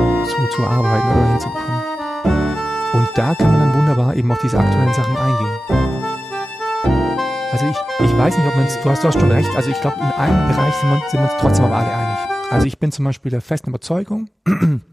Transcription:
0.00 0.20 A#1 medium
0.00 0.20 A#2 medium
0.00 0.19 D3 medium
0.00 0.20 A#3 medium
0.00 0.20 C4 medium
0.00 0.20 F4 medium
0.00 0.24 F4 medium
0.00 0.24 F5 medium
0.00 0.55 A#5 loud
0.26 0.66 A#4 medium
0.26 0.66 A#5 medium
0.53 1.13 C6 medium
0.70 0.76 A4 medium
0.70 0.76 A5 medium
0.83 1.36 G4 medium
0.83 1.36 G5 medium
1.10 1.35 D#2 medium
1.10 1.35 D#3 medium
1.10 1.35 A#3 medium
1.10 1.35 C4 medium
1.10 1.35 G4 medium
1.10 2.25 A#5 medium
1.41 1.47 F4 medium
1.41 1.47 F5 medium
1.54 1.95 D#4 medium
1.54 1.94 D#5 medium
1.98 2.25 D4 medium
1.98 2.24 D5 medium
2.24 2.50 D2 medium
2.24 2.49 D3 medium
2.24 2.49 F#3 medium
2.24 2.49 A3 medium
2.24 2.49 D4 medium
2.24 2.50 A4 medium
2.24 2.53 F#5 medium
2.24 4.23 A5 medium
2.28 2.54 F#4 medium
2.55 3.09 A4 medium
2.55 3.08 A5 medium
3.14 3.27 G4 medium
3.14 3.26 G5 medium
3.39 3.64 A1 medium
3.39 3.65 A1 medium
3.39 3.64 A2 medium
3.39 3.64 F#3 medium
3.39 3.64 A3 medium
3.39 3.64 D4 medium
3.39 3.65 A4 medium
3.39 3.95 A4 medium
3.39 3.95 A5 medium
4.28 4.54 A4 medium
4.28 4.55 A5 medium
4.54 4.79 G1 medium
4.54 4.79 G2 medium
4.54 4.79 G3 medium
4.54 4.79 A#3 medium
4.54 4.79 D4 medium
4.54 4.80 A4 medium
4.54 4.83 A#4 medium
4.54 5.08 G5 medium
4.59 4.84 A#5 medium
4.86 5.12 C5 medium
4.86 5.15 C6 medium
5.13 5.40 D5 medium
5.13 5.69 A#5 medium
5.13 5.44 D6 medium
5.43 5.56 A#4 medium
5.43 5.56 A#5 medium
5.67 5.94 C2 medium
5.67 5.94 C3 medium
5.67 5.94 E3 medium
5.67 5.94 G3 medium
5.67 5.94 C4 medium
5.67 5.94 G4 medium
5.67 6.86 A5 medium
5.72 5.84 C5 medium
5.72 5.85 C6 medium
6.02 6.14 A4 medium
6.02 6.15 A5 medium
6.31 6.43 G4 medium
6.31 6.44 G5 medium
6.60 6.85 A4 medium
6.60 6.85 A5 medium
6.84 7.09 C2 medium
6.84 7.09 C3 medium
6.84 7.09 D#3 medium
6.84 7.09 A3 medium
6.84 7.09 C4 medium
6.84 7.09 F4 medium
6.84 8.00 G5 medium
6.88 7.13 A#4 medium
6.88 7.13 A#5 medium
7.17 7.69 C5 medium
7.17 7.69 C6 medium
7.75 7.81 D5 medium
7.75 7.81 D6 medium
7.88 8.27 C5 medium
7.88 8.27 C6 medium
7.98 8.23 A#1 medium
7.98 8.24 A#1 medium
7.98 8.23 A#2 medium
7.98 8.23 D3 medium
7.98 8.23 A#3 medium
7.98 8.23 C4 medium
7.98 8.23 F4 medium
7.98 9.13 F5 medium
8.31 8.83 A#4 medium
8.31 8.83 A#5 medium
8.86 9.12 D#4 medium
8.86 9.12 D#5 medium
9.14 9.38 G1 medium
9.14 9.38 G2 medium
9.14 9.38 D3 medium
9.14 9.38 G3 medium
9.14 9.38 A#3 medium
9.14 9.38 F4 medium
9.14 9.28 F4 medium
9.14 9.27 F5 medium
9.14 9.72 A5 medium
9.43 9.50 A#4 medium
9.43 9.49 A#5 medium
9.50 9.56 C6 medium
9.58 9.84 A#4 medium
9.58 9.84 A#5 medium
9.71 10.28 G5 medium
9.86 9.92 A4 medium
9.86 9.92 A5 medium
10.00 10.26 F4 medium
10.00 10.29 F5 medium
10.26 10.52 D2 medium
10.26 10.52 D3 medium
10.26 10.52 F#3 medium
10.26 10.52 A3 medium
10.26 10.52 F#4 medium
10.26 10.55 A4 medium
10.26 11.44 F#5 medium
10.26 10.58 A5 medium
10.57 10.97 C5 medium
10.57 11.01 C6 medium
11.01 11.07 A#4 medium
11.01 11.07 A#5 medium
11.15 11.68 D4 medium
11.15 11.68 D5 medium
11.42 11.66 G1 medium
11.42 11.67 G1 medium
11.42 11.67 G2 medium
11.42 11.66 D3 medium
11.42 11.67 A3 medium
11.42 11.67 A#3 medium
11.42 11.67 G4 medium
11.42 12.65 G5 medium
11.71 12.25 F4 medium
11.71 12.24 F5 medium
12.29 12.65 G4 medium
12.29 12.65 G5 medium
12.56 12.65 D2 medium
12.56 12.65 D3 medium
12.56 12.65 A3 medium
12.56 12.65 A#3 medium
12.56 12.65 G4 medium

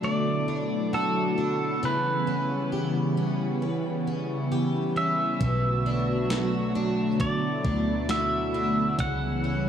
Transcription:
0.00 1.82 B2 medium
0.00 1.78 D3 medium
0.00 1.78 F#3 medium
0.00 1.78 A3 medium
0.00 1.91 A3 soft
0.00 8.95 B3 medium
0.00 0.47 D4 medium
0.00 5.37 E4 medium
0.00 0.92 F#4 medium
0.00 0.11 E5 medium
0.04 0.96 D5 medium
0.48 1.37 D4 soft
0.93 1.91 F#4 medium
0.93 1.86 A4 medium
1.38 1.91 D4 soft
1.83 5.37 C#3 medium
1.83 5.40 C#3 medium
1.83 5.37 E3 medium
1.83 5.37 G3 medium
1.83 2.69 B4 medium
2.27 3.16 C#4 soft
2.72 4.50 G4 soft
3.17 4.06 C#4 medium
3.62 7.12 B3 medium
4.07 4.95 C#4 soft
4.52 5.50 G4 medium
4.96 5.50 C#4 medium
4.96 7.27 E5 medium
5.40 7.61 B1 medium
5.40 8.99 B2 medium
5.40 8.95 D3 medium
5.40 8.95 F#3 medium
5.40 8.95 A3 medium
5.40 7.18 F#4 medium
5.40 kick medium
5.40 closed hi-hat medium
5.86 6.74 D4 soft
6.30 8.09 F#4 medium
6.30 snare medium
6.30 closed hi-hat medium
6.75 7.64 D4 medium
7.19 9.08 A3 medium
7.19 8.97 E4 medium
7.19 8.12 D5 medium
7.19 kick medium
7.19 closed hi-hat medium
7.65 8.95 D2 medium
7.65 8.53 D4 soft
7.65 kick medium
8.09 9.08 F#4 medium
8.09 8.96 E5 medium
8.09 snare medium
8.09 closed hi-hat medium
8.54 9.08 D4 medium
8.99 9.69 C#2 medium
8.99 9.69 C#3 medium
8.99 9.69 E3 medium
8.99 9.69 G3 medium
8.99 9.69 B3 medium
8.99 9.69 E4 medium
8.99 9.69 F#5 medium
8.99 kick medium
8.99 closed hi-hat medium
9.44 9.69 C#4 soft

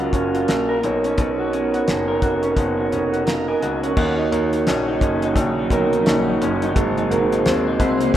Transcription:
0.00 3.28 F#3 medium
0.00 0.48 A#3 medium
0.00 0.13 C#4 medium
0.00 0.78 C#4 medium
0.00 0.33 F4 medium
0.00 0.79 F#4 medium
0.00 0.68 A#4 medium
0.00 0.80 A#4 medium
0.00 0.81 F5 medium
0.00 closed hi-hat soft
0.13 0.41 F#1 medium
0.13 1.04 C#4 medium
0.13 kick medium
0.13 closed hi-hat medium
0.34 0.92 F4 medium
0.34 closed hi-hat medium
0.48 0.76 A#1 medium
0.48 1.21 A#3 medium
0.48 snare medium
0.48 closed hi-hat medium
0.69 1.21 A#4 medium
0.80 1.11 B1 medium
0.80 1.17 B2 medium
0.80 3.91 B3 medium
0.80 3.92 D#4 medium
0.80 3.93 A#4 medium
0.80 closed hi-hat medium
0.85 3.24 C#5 medium
1.04 1.52 C#4 medium
1.04 closed hi-hat soft
1.18 1.74 B1 medium
1.18 2.55 B2 medium
1.18 kick loud
1.18 closed hi-hat medium
1.39 1.73 F#4 medium
1.53 2.43 C#4 medium
1.53 closed hi-hat medium
1.74 2.22 F#4 medium
1.74 closed hi-hat soft
1.88 2.16 F#1 medium
1.88 3.26 A#3 medium
1.88 snare medium
1.88 closed hi-hat medium
2.08 3.48 A#4 medium
2.22 2.50 F1 medium
2.22 2.77 F#4 medium
2.22 kick medium
2.22 closed hi-hat medium
2.43 2.91 C#4 medium
2.43 closed hi-hat soft
2.56 2.85 F#1 medium
2.56 4.05 B2 medium
2.56 kick medium
2.56 closed hi-hat medium
2.77 3.12 F#4 medium
2.92 3.48 F1 medium
2.92 3.83 C#4 medium
2.92 closed hi-hat medium
3.12 3.62 F#4 soft
3.12 closed hi-hat medium
3.26 6.76 A#3 medium
3.26 3.48 F5 soft
3.26 3.47 A#5 medium
3.26 snare loud
3.26 closed hi-hat medium
3.48 4.31 A#4 medium
3.48 3.81 D#5 soft
3.48 3.81 G#5 medium
3.62 3.90 C#2 medium
3.62 4.17 F#4 medium
3.62 closed hi-hat medium
3.83 4.21 C#4 medium
3.83 3.99 C#5 soft
3.83 4.16 F#5 medium
3.83 closed hi-hat soft
3.94 4.25 D#2 loud
3.94 6.72 C#3 medium
3.94 5.36 D#3 medium
3.94 6.73 F#3 medium
3.94 6.70 A#3 medium
3.94 6.71 D#4 medium
3.94 6.73 D#4 medium
3.94 6.72 F#4 medium
3.94 kick loud
3.94 crash medium
4.00 6.73 C#5 medium
4.18 4.53 D#4 medium
4.32 4.60 D#2 medium
4.32 5.72 A#4 medium
4.32 closed hi-hat medium
4.53 4.88 D#4 medium
4.53 closed hi-hat medium
4.67 4.95 A#1 medium
4.67 5.01 C#4 medium
4.67 snare medium
4.67 closed hi-hat medium
4.88 5.23 D#4 medium
5.01 5.29 F#1 medium
5.01 6.05 C#4 medium
5.01 kick medium
5.01 closed hi-hat medium
5.22 5.58 D#4 medium
5.22 closed hi-hat soft
5.36 5.64 A#1 medium
5.36 8.17 D#3 medium
5.36 kick medium
5.36 closed hi-hat medium
5.59 5.92 D#4 medium
5.70 5.99 B1 loud
5.70 7.11 A#4 medium
5.70 kick medium
5.70 closed hi-hat medium
5.93 6.27 D#4 medium
5.93 closed hi-hat medium
6.06 6.34 A#1 medium
6.06 6.41 C#4 medium
6.06 snare loud
6.06 closed hi-hat medium
6.27 6.62 D#4 medium
6.41 6.69 F#1 medium
6.41 6.85 C#4 medium
6.41 closed hi-hat medium
6.62 6.98 D#4 medium
6.62 closed hi-hat medium
6.73 7.04 G#1 loud
6.73 8.14 G#2 medium
6.73 8.17 C3 medium
6.73 8.17 A#3 medium
6.73 8.17 F#4 medium
6.73 8.17 G#4 medium
6.73 kick loud
6.73 closed hi-hat medium
6.78 8.17 C5 medium
6.98 7.32 D#4 medium
6.98 closed hi-hat soft
7.10 7.38 G#1 medium
7.10 8.17 A#4 medium
7.10 closed hi-hat medium
7.32 7.66 D#4 medium
7.32 closed hi-hat medium
7.45 7.73 D#2 medium
7.45 7.79 C4 medium
7.45 snare loud
7.45 closed hi-hat medium
7.68 8.00 D#4 medium
7.80 8.08 C2 medium
7.80 8.17 C4 medium
7.80 8.12 C6 medium
7.80 kick medium
7.80 closed hi-hat medium
8.01 8.17 D#4 medium
8.01 closed hi-hat medium
8.14 8.17 D#2 medium

